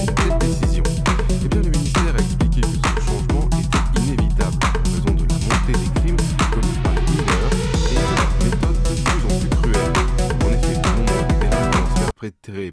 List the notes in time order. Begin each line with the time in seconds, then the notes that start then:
0.08 E1, cross-stick, closed hi-hat
0.18 G3, kick, clap, closed hi-hat
0.30 E1 E4, closed hi-hat
0.41 E1 E3, cross-stick, open hi-hat
0.52 E1, closed hi-hat
0.63 E3, kick, closed hi-hat
0.75 E1, closed hi-hat
0.85 E1 E3, cross-stick, open hi-hat
0.97 E1, closed hi-hat
1.07 F#3, kick, clap, closed hi-hat
1.19 E1, cross-stick, closed hi-hat
1.29 E1 F#3, open hi-hat
1.41 E1, closed hi-hat
1.52 E3, kick, closed hi-hat
1.63 E1, closed hi-hat
1.74 E1 E3, open hi-hat
1.86 E1, open hi-hat
1.96 F#3, kick, clap, closed hi-hat
2.08 E1, closed hi-hat
2.18 E1 F#3, cross-stick, open hi-hat
2.30 E1, closed hi-hat
2.41 E3, kick, closed hi-hat
2.52 E1, closed hi-hat
2.63 E1 E3, cross-stick, open hi-hat
2.75 E1, closed hi-hat
2.85 F#3, kick, clap, closed hi-hat
2.97 E1, cross-stick, closed hi-hat
3.07 E1 F#3, open hi-hat
3.19 E1, closed hi-hat
3.30 E3, kick, open hi-hat
3.41 E1, closed hi-hat
3.52 E1 E3, open hi-hat
3.63 E1, closed hi-hat
3.74 F#3, kick, clap, closed hi-hat
3.86 E1, closed hi-hat
3.96 E1 F#3, cross-stick, open hi-hat
4.08 E1, closed hi-hat
4.18 E3, kick, closed hi-hat, riser
4.30 E1, closed hi-hat
4.41 E1 E3, cross-stick, open hi-hat
4.52 E1, closed hi-hat
4.63 F#3, kick, clap, closed hi-hat
4.75 E1, cross-stick, closed hi-hat
4.85 E1 F#3, open hi-hat
4.97 E1, closed hi-hat
5.07 E3, kick, closed hi-hat
5.19 E1, closed hi-hat
5.30 E1 E3, open hi-hat
5.41 E1, open hi-hat
5.52 F#3, kick, clap, closed hi-hat
5.64 E1, closed hi-hat
5.74 E1 F#3, cross-stick, open hi-hat
5.86 E1, closed hi-hat
5.96 E3, kick, closed hi-hat
6.08 E1, closed hi-hat
6.18 E1 E3, cross-stick, open hi-hat
6.30 E1, closed hi-hat
6.41 F#3, kick, clap, closed hi-hat
6.52 E1, cross-stick, closed hi-hat
6.63 E1 F#3, open hi-hat
6.75 E1, closed hi-hat
6.85 E3, kick, open hi-hat
6.97 E1, cross-stick, closed hi-hat
7.07 E1 E3, open hi-hat
7.19 E1, cross-stick, closed hi-hat
7.30 F#3, kick, clap, closed hi-hat
7.41 E1, closed hi-hat
7.52 E1 F#3, cross-stick, open hi-hat
7.63 E1, closed hi-hat
7.74 E3 B3, kick, closed hi-hat, crash, ride, impact
7.86 E1, cross-stick, closed hi-hat
7.96 E1 E3 G3 B3 E4, open hi-hat
8.08 E1, closed hi-hat
8.18 F#3, kick, clap, closed hi-hat, ride
8.30 E1, closed hi-hat
8.41 E1 F#3, open hi-hat
8.52 E1, cross-stick, closed hi-hat
8.63 E3, kick, closed hi-hat, ride
8.75 E1, closed hi-hat
8.85 E1 E3, open hi-hat
8.97 E1, open hi-hat
9.07 F#3, kick, clap, closed hi-hat, ride
9.19 E1, closed hi-hat
9.29 E1 F#3, open hi-hat
9.41 E1, closed hi-hat
9.52 E3, kick, closed hi-hat, ride
9.63 E1, cross-stick, closed hi-hat
9.74 E1 E3 G3 B3 E4, open hi-hat
9.86 E1, closed hi-hat
9.96 F#3, kick, clap, closed hi-hat, ride
10.08 E1, closed hi-hat
10.18 E1 F#3, open hi-hat
10.30 E1, cross-stick, closed hi-hat
10.41 E3, kick, open hi-hat, ride
10.52 E1, closed hi-hat
10.63 E1 E3, open hi-hat
10.75 E1, closed hi-hat
10.85 F#3, kick, clap, closed hi-hat, ride
10.97 E1, closed hi-hat
11.07 E1 F#3 G3 B3 E4, open hi-hat
11.19 E1, closed hi-hat
11.30 E3, kick, closed hi-hat, ride
11.41 E1, cross-stick, closed hi-hat
11.52 E1 E3 G3 B3 E4, open hi-hat
11.64 E1, closed hi-hat
11.74 F#3, kick, clap, closed hi-hat, ride
11.86 E1, closed hi-hat
11.96 E1 F#3, open hi-hat